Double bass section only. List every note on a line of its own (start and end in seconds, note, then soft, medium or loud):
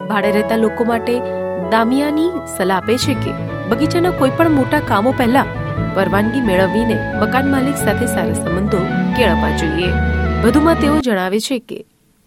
3.03 3.08 A1 soft
3.15 3.19 A1 soft
3.26 3.31 A1 soft
3.38 3.42 A1 soft
3.49 3.54 A1 soft
3.71 3.76 A1 soft
3.83 3.88 A1 soft
3.95 3.99 A1 soft
4.07 4.11 A1 soft
4.18 4.23 A1 soft
4.30 4.34 A1 soft
4.41 4.45 G#1 soft
4.52 4.56 G#1 soft
4.64 4.68 G#1 soft
4.75 4.80 G#1 soft
4.86 4.91 G#1 soft
5.09 5.14 G#1 soft
5.21 5.26 G#1 soft
5.32 5.37 G#1 soft
5.44 5.48 G#1 soft
5.55 5.60 G#1 soft
5.66 5.71 G#1 soft
5.78 5.82 A1 soft
5.89 5.93 A1 soft
6.00 6.05 A1 soft
6.11 6.16 A1 soft
6.23 6.27 A1 soft
6.45 6.50 A1 medium
6.56 6.61 A1 soft
6.67 6.72 A1 soft
6.79 6.83 A1 medium
6.91 6.95 A1 soft
7.02 7.06 A1 soft
7.13 7.17 F#1 medium
7.24 7.28 F#1 soft
7.36 7.40 F#1 soft
7.47 7.51 F#1 soft
7.58 7.62 F#1 soft
7.80 7.85 F#1 medium
7.91 7.96 F#1 soft
8.03 8.07 F#1 soft
8.14 8.19 F#1 medium
8.26 8.30 F#1 soft
8.36 8.41 F#1 soft
8.48 9.07 D2 medium
9.15 9.74 D2 medium
9.82 10.42 D#2 medium
10.49 11.01 D#2 medium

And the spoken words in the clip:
ભાડે રહેતા લોકો માટે દામિયાની સલાહ આપે છે કે બગીચાના કોઈપણ મોટા કામો પહેલા પરવાનગી મેળવીને મકાન માલિક સાથે સારા સંબંધો કેળવવા જોઈએ. વધુમાં તેઓ જણાવે છે કે,